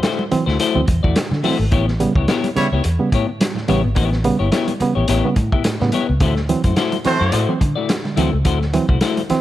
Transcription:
0.02 A3 E4 F#4 C5, snare, closed hi-hat, muted conga
0.19 high conga
0.31 E3 F#3 C4, muted clean electric guitar stroke, muted fingered electric bass stroke, closed hi-hat, low conga
0.46 D2 A3 E4 F#4 C5, snare
0.59 A3 E4 F#4 C5, closed hi-hat
0.75 D2 E3 F#3 C4
0.87 E2, muted clean electric guitar stroke, kick, closed hi-hat, high conga
1.03 E2 D3 A3 E4 F#4 D5, kick
1.16 F#3 C4, snare, closed hi-hat, muted conga, high conga
1.31 D3, muted clean electric guitar stroke, snare, high conga
1.43 E3 F#3 A3 C4 E4 F#4 C5, open hi-hat, muted conga, low conga
1.59 G#1, muted clean electric guitar stroke
1.71 A1 A2 B3 E4 G4 C#5, kick, closed hi-hat, muted conga, low conga
1.88 muted clean electric guitar stroke, snare
2.00 C#3 G3 B3, muted clean electric guitar stroke, closed hi-hat, muted conga, high conga
2.15 C#2 B3 E4 G4 C#5, kick
2.28 B3 E4 G4 C#5, snare, closed hi-hat, muted conga
2.44 closed hi-hat, high conga
2.56 C#3 G3 B3 E4 C#5, muted fingered electric bass stroke, muted clean electric guitar stroke, snare, closed hi-hat, muted conga, low conga
2.72 C#2 B3 E4 G4 C#5
2.84 E2, closed hi-hat
2.99 C#3 G3 B3
3.12 A2 B3 E4 G4 C#5, kick, closed hi-hat, muted conga, high conga
3.28 A2, muted clean electric guitar stroke
3.40 G3 B3, snare, closed hi-hat, high conga
3.55 A2, muted clean electric guitar stroke, snare, high conga
3.68 A1 C#3 G3 B3 E4 G4 C#5, closed hi-hat, low conga
3.84 G#1, muted clean electric guitar stroke
3.95 A1 A2 B3 E4 G4 C#5, kick, closed hi-hat, low conga
4.12 muted clean electric guitar stroke, snare
4.24 C#3 G3 B3, muted clean electric guitar stroke, closed hi-hat, high conga
4.39 G1 G3 B3 E4 G4 C#5
4.52 B3 E4 G4 C#5, snare, closed hi-hat
4.68 closed hi-hat, high conga
4.80 C#3 G3 B3, muted clean electric guitar stroke, muted fingered electric bass stroke, closed hi-hat, low conga
4.95 A1 B3 E4 G4 C#5
5.08 A1 B3 E4 G4 C#5, closed hi-hat
5.25 C#3 G3 B3
5.36 A2, muted clean electric guitar stroke, kick, closed hi-hat, muted conga, high conga
5.52 A2 B3 E4 G4 E5, kick
5.64 A2, muted clean electric guitar stroke, muted fingered electric bass stroke, snare, closed hi-hat, muted conga, high conga
5.80 A2 C#3 G3 B3, muted clean electric guitar stroke, snare, high conga
5.92 G3 B3 E4 G4 C#5, closed hi-hat, muted conga, low conga
6.09 C#2, muted clean electric guitar stroke
6.20 D2 D3 A3 E4 F#4 C5, kick, closed hi-hat, muted conga, low conga
6.36 muted clean electric guitar stroke, snare
6.49 E3 F#3 C4, muted clean electric guitar stroke, closed hi-hat, muted conga, high conga
6.64 F#2 F#3 A3 C4 E4 F#4 C5, kick, closed hi-hat
6.76 A3 E4 F#4 C5, snare, closed hi-hat, muted conga
6.92 closed hi-hat, high conga
7.04 E3 F#3 A3 C4 F#4 C5, muted clean electric guitar stroke, muted fingered electric bass stroke, snare, closed hi-hat, muted conga, low conga
7.20 F#2 A3 E4 F#4 C5
7.32 A2 A3 E4 F#4 C5, closed hi-hat, muted conga
7.48 E3 F#3 C4
7.60 D3, muted clean electric guitar stroke, kick, closed hi-hat, muted conga, high conga
7.76 D3 A3 E4 F#4 D5
7.89 F#3 C4, snare, closed hi-hat, muted conga, high conga
8.04 D3, muted clean electric guitar stroke, snare, high conga
8.16 D2 E3 F#3 A3 C4 E4 F#4 C5, closed hi-hat, low conga
8.33 C#2, muted clean electric guitar stroke
8.45 D2 D3 A3 E4 F#4 C5, kick, closed hi-hat, low conga
8.61 muted clean electric guitar stroke, snare
8.73 E3 F#3 C4, muted clean electric guitar stroke, closed hi-hat, muted conga, high conga
8.89 C2 F#3 A3 C4 E4 F#4 C5, kick
9.01 A3 E4 F#4 C5, snare, closed hi-hat
9.17 closed hi-hat, high conga
9.29 E3 F#3 C4, muted clean electric guitar stroke, muted fingered electric bass stroke, snare, closed hi-hat, low conga

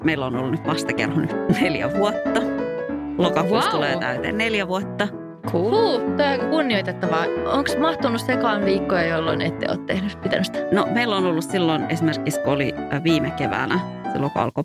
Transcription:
Already playing: E4 B4
0.01 E1 E2
0.33 A1 A2
0.64 E3 A3 C#4 E4 A4 C#5
0.85 C#4 E4 A4
0.96 A1 A2
1.29 G3 A3 C#4 G4 A4 C#5
1.50 F#5
1.60 D2 D3 E5
1.81 D5
1.94 F#3 A3 D4 E5
2.14 D5
2.25 C#2 C#3 A4 C#5 E5
2.46 C#5
2.58 E3 A3 B4
2.78 C#5
2.89 D2 D3
3.21 F#3 A3 F#4 A4 D5
3.42 B4
3.53 A1 A2 C#5
3.76 D5
3.85 D#1 D#2 E5
4.06 D5
4.17 E2 E3 E4 G#4 B4
4.49 E3 G#3 E4
4.81 B1 B2
5.12 E3 G#3 E4
5.44 A1 A2
5.76 E3 A3 C#4 E4 A4 C#5
5.96 C#4 F#4 A4
6.07 F#1 F#2
6.28 B4
6.38 F#3 A3 C#4 F#4 A4 C#5
6.60 F#5
6.71 B1 B2
7.03 F#3 A3 B3 A4 B4 D#5
7.25 F4 G#4 B4
7.36 E2 E3
7.68 E3 G#3 D4 G#4 B4 D5
7.88 G#5
7.99 A1 A2
8.31 E3 A3 C#4 A4 C#5 E5
8.52 C#5
8.61 D2 D3 F#3 A3 C#4 F#4 A4 D5
8.95 E2 E3 G#3 E4 C#5
9.16 B4
9.26 A1 A2 C#4 E4 A4
9.58 E3 A3 C#4
9.90 E2 E3
10.22 A#1 A#2 E5
10.54 D3 F#4 D5
10.74 E5
10.85 B2 D4 F#5
11.17 C#3 E4 A5
11.49 B2 D4 F#5
11.69 G5
11.81 A1 A2 F#5
12.01 E5
12.13 B3 C#4 G4
12.33 D5
12.44 D2 D3
12.77 A3 D4 F#4 F#5
13.08 E2 E3 E5
13.29 F#5
13.41 G3 B3 E4 G5
13.72 B1 B2 B5
14.04 G3 B3 E4 G5
14.24 A5
14.36 B1 B2 G5

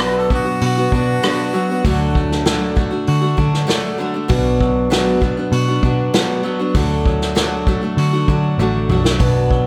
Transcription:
Already playing: B1 B2
0.00 F#3 B3 D4 F#4 B4, cross-stick, open hi-hat
0.18 A4
0.30 F#3 B3 D4 F#4, kick
0.45 B3 D4 F#4
0.61 B2 F#4, open hi-hat
0.66 F#4
0.77 B3 D4 F#4
0.92 B2 F#3 B3 D4 F#4, kick
1.22 B2 F#3 B3 D4 F#4, cross-stick, open hi-hat
1.54 F#3 B3 D4 F#4
1.70 B3 D4 F#4
1.85 D2 D3 F#3 A3 D4 F#4, kick, open hi-hat
2.15 A3, kick
2.32 snare
2.45 D3 F#3 A3 D4 F#4, snare, open hi-hat
2.75 F#3 A3 D4 F#4, kick
2.91 A3 D4 F#4
3.07 D3 F#4, open hi-hat
3.22 A3 D4 F#4
3.37 D3 F#3 A3 D4 F#4, kick
3.54 snare
3.67 D3 F#3 A3 D4 F#4, snare, open hi-hat
3.98 D3 F#3 A3 D4 F#4
4.14 A3 D4 F#4
4.28 B1 B2 F#3 B3 D4 F#4, kick, open hi-hat
4.61 F#3, kick
4.90 B2 F#3 B3 D4 F#4, snare, open hi-hat
5.21 F#3 B3 D4 F#4, kick
5.37 B3 D4 F#4
5.52 B2 F#4, open hi-hat
5.68 B3 D4 F#4
5.83 B2 F#3 B3 D4 F#4, kick
6.13 B2 F#3 B3 D4 F#4, snare, open hi-hat
6.43 F#3 B3 D4 F#4
6.59 B3 D4 F#4
6.75 D2 D3 F#3 A3 D4 F#4, kick, open hi-hat
7.06 F#3, kick
7.22 snare
7.35 D3 F#3 A3 D4 F#4, snare, open hi-hat
7.67 F#3 A3 D4 F#4, kick
7.81 A3 D4 F#4
7.97 D3 F#4, open hi-hat
8.13 A3 D4 F#4
8.28 D3 F#3 A3 D4 F#4, kick
8.58 A1 D3 F#3 A3 D4 F#4, high tom
8.89 B1 F#3 A3 D4 F#4, mid tom
9.04 A3 D4 F#4, snare
9.19 B1 B2 F#3 B3 D4 F#4, kick, open hi-hat
9.51 F#3, kick

